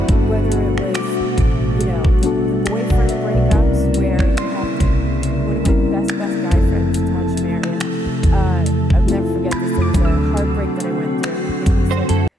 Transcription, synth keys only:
0.00 0.11 F#3 medium
0.00 0.10 C4 medium
0.00 0.10 D4 medium
0.00 0.10 E4 medium
0.00 0.10 F#4 medium
0.00 0.11 A4 medium
0.00 0.32 C5 medium
0.00 0.11 D5 medium
0.00 0.11 E5 medium
0.00 0.10 F#5 medium
0.00 0.10 B5 medium
0.08 1.41 G3 medium
0.08 0.16 A#3 medium
0.08 1.42 D4 medium
0.08 1.42 F#4 medium
0.12 1.44 B3 medium
0.12 1.43 A4 medium
2.22 3.23 G3 medium
2.22 3.24 B3 medium
2.22 3.24 D4 medium
2.22 3.25 F#4 medium
2.26 3.26 A4 loud
2.67 2.90 B4 medium
2.67 2.90 D5 medium
2.91 3.09 D5 medium
2.91 3.08 F#5 medium
3.10 3.33 E5 medium
3.34 3.75 B4 medium
3.34 3.75 D5 medium
3.50 4.83 G3 medium
3.50 4.84 C4 medium
3.50 4.84 C#4 medium
3.50 4.85 E4 medium
3.55 4.85 A#4 medium
5.64 6.51 G3 medium
5.64 6.51 C4 medium
5.64 6.52 C#4 medium
5.64 6.52 E4 medium
5.69 6.53 A#4 medium
6.50 7.89 F3 medium
6.50 7.90 A3 medium
6.50 7.91 C4 medium
6.50 7.91 E4 medium
6.55 7.92 A4 loud
9.07 9.93 A3 medium
9.07 9.94 C4 medium
9.07 9.95 E4 medium
9.07 9.94 F4 medium
9.12 9.96 A4 medium
9.93 11.32 F#3 medium
9.93 11.33 A3 medium
9.93 11.33 C4 medium
9.93 11.34 D4 medium
9.98 11.35 A4 loud

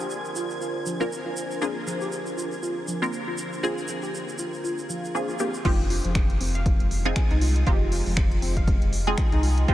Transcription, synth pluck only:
0.36 0.43 F4 loud
0.61 0.68 F4 loud
0.86 0.93 F3 medium
1.26 1.29 F4 medium
1.62 1.69 F4 loud
1.87 1.94 F3 medium
2.01 2.09 G4 loud
2.37 2.44 F4 loud
2.63 2.70 F4 loud
2.88 2.95 F3 medium
3.27 3.31 F4 medium
3.63 3.70 F4 loud
3.88 3.96 F3 medium
4.03 4.11 G4 medium
4.39 4.46 F4 loud
4.64 4.71 F4 loud
4.89 4.96 F3 medium
5.29 5.32 F4 medium
5.65 5.69 F4 loud
5.90 6.01 F4 medium
6.05 6.10 F3 medium
6.41 6.48 C4 medium
6.55 6.60 F5 loud
7.31 7.39 D#4 loud
7.41 7.49 F4 medium
7.67 7.71 F4 loud
7.92 8.02 F4 medium
8.06 8.12 F3 medium
8.42 8.49 C4 medium
8.57 8.62 F5 loud
9.32 9.40 D#4 loud
9.43 9.50 F4 medium
9.68 9.73 F4 loud

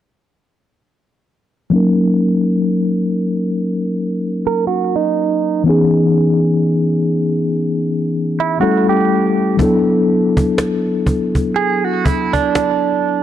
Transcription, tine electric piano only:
1.70 5.61 F#3 medium
1.70 5.61 A#3 medium
1.70 5.62 C#4 medium
1.74 5.63 D#4 medium
1.74 5.63 A#4 medium
5.64 8.56 E3 medium
5.64 8.56 B3 medium
5.64 8.57 C#4 medium
5.68 8.58 D#4 medium
5.68 8.59 G#4 medium
8.60 9.59 G3 medium
8.60 9.59 A3 medium
8.60 9.59 C#4 medium
8.60 9.60 E4 medium
8.60 9.60 A4 medium
9.57 13.22 F#3 medium
9.57 13.22 B3 medium
9.57 13.22 D4 medium
9.61 13.22 E4 medium
9.61 13.22 A4 medium

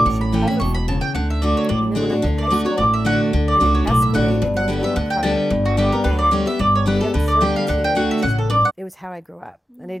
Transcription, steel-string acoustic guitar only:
0.06 0.58 A2 medium
0.32 0.47 E3 medium
0.32 0.47 A3 medium
0.32 0.47 C#4 medium
0.32 0.47 E4 medium
0.48 0.61 C#4 medium
0.48 0.60 E4 medium
0.61 0.87 B2 medium
0.88 1.14 C#3 medium
1.15 1.41 D3 medium
1.42 1.68 D3 medium
1.42 1.69 A3 medium
1.42 1.69 D4 medium
1.42 1.69 F#4 medium
1.69 2.21 A2 medium
1.95 2.10 D3 medium
1.95 2.10 A3 medium
1.95 2.11 D4 medium
1.95 2.08 F#4 medium
2.10 2.24 D4 soft
2.10 2.23 F#4 medium
2.22 2.49 D3 loud
2.50 2.65 D3 medium
2.50 2.65 A3 medium
2.50 2.65 D4 medium
2.50 2.64 F#4 medium
2.65 2.78 D4 soft
2.65 2.77 F#4 medium
2.78 3.30 A2 medium
3.05 3.31 D3 medium
3.05 3.31 A3 medium
3.05 3.32 D4 medium
3.05 3.32 F#4 loud
3.33 3.59 D3 medium
3.60 3.86 D3 medium
3.60 3.86 A3 medium
3.60 3.87 D4 medium
3.60 3.87 F#4 medium
3.87 4.39 A2 medium
4.14 4.28 D3 medium
4.14 4.29 A3 medium
4.14 4.29 D4 loud
4.14 4.27 F#4 loud
4.28 4.42 D4 soft
4.28 4.41 F#4 medium
4.42 4.94 G2 medium
4.68 4.82 D3 medium
4.68 4.83 G3 medium
4.68 4.83 B3 medium
4.68 4.81 G4 medium
4.83 4.96 B3 medium
4.83 4.95 G4 medium
4.96 5.21 D3 medium
5.23 5.49 D3 medium
5.23 5.49 G3 medium
5.23 5.50 B3 loud
5.23 5.50 G4 medium
5.50 6.03 G2 medium
5.77 5.92 D3 medium
5.77 5.92 G3 medium
5.77 5.92 B3 medium
5.77 5.91 G4 medium
5.92 6.05 B3 medium
5.92 6.05 G4 medium
6.04 6.30 D3 medium
6.31 6.46 D3 medium
6.31 6.46 G3 medium
6.31 6.46 B3 loud
6.31 6.45 G4 loud
6.46 6.59 B3 soft
6.46 6.59 G4 medium
6.59 7.11 G2 medium
6.86 7.00 D3 medium
6.86 7.01 G3 medium
6.86 7.01 B3 medium
6.86 6.99 G4 medium
7.00 7.14 B3 medium
7.00 7.13 G4 medium
7.14 7.39 D3 medium
7.41 7.67 D3 medium
7.41 7.67 G3 medium
7.41 7.67 B3 medium
7.41 7.68 G4 medium
7.68 7.94 D3 loud
7.95 8.21 D3 medium
7.95 8.22 A3 medium
7.95 8.22 D4 medium
7.95 8.22 F#4 medium
8.22 8.49 C#3 medium
8.50 8.71 G2 medium

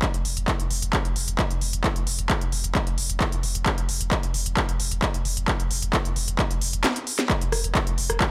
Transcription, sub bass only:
0.14 0.24 F1 medium
0.25 0.36 F1 medium
0.37 0.48 F1 medium
0.60 0.70 F1 medium
0.70 0.82 F1 loud
0.82 0.93 F1 medium
1.05 1.15 F1 medium
1.16 1.27 F1 loud
1.28 1.38 F1 medium
1.50 1.61 F1 medium
1.61 1.73 F1 loud
1.73 1.84 F1 medium
1.96 2.06 F1 medium
2.07 2.18 F1 medium
2.19 2.29 F1 medium
2.41 2.52 F1 medium
2.52 2.64 F1 loud
2.64 2.75 F1 medium
2.87 2.97 F1 medium
2.98 3.09 F1 loud
3.10 3.20 F1 medium
3.32 3.43 F1 medium
3.43 3.54 F1 loud
3.55 3.66 F1 medium
3.78 3.88 F1 medium
3.89 4.00 F1 medium
4.01 4.11 F1 medium
4.23 4.34 F1 medium
4.34 4.45 F1 loud
4.46 4.57 F1 medium
4.69 4.79 F1 medium
4.80 4.91 F1 loud
4.92 5.02 F1 medium
5.14 5.24 F1 medium
5.25 5.36 F1 loud
5.37 5.48 F1 medium
5.60 5.70 F1 medium
5.71 5.82 F1 loud
5.82 5.93 F1 medium
6.05 6.15 F1 medium
6.16 6.27 F1 loud
6.28 6.39 F1 medium
6.50 6.61 F1 medium
6.61 6.73 F1 loud
6.73 6.84 F1 medium
7.41 7.52 F1 medium
7.52 7.64 F1 loud
7.64 7.75 F1 medium
7.87 7.97 F1 medium
7.98 8.09 F1 loud
8.10 8.20 F1 medium

